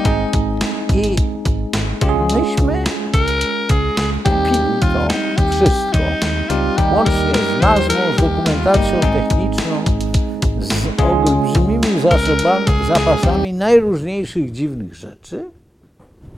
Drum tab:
HH |x-x-x-xxx-x-x-x-|x-x-x-xxx-x-x-x-|x-x-x-xxx-x-x-x-|x-x-x-xxx-x-x-x-|
SD |----o-------o---|----o-------o---|----o-------o---|----o-------o---|
BD |o-o---o-o-o---o-|--o---o---o---o-|--o---o-o-o-----|o-o---o---o---o-|

HH |x-x-x-xxx-x-x-x-|x-x-x-xxx-x-x-x-|
SD |----o-------o---|----o-------o---|
BD |o-o---o-o-o---o-|--o---o---o---o-|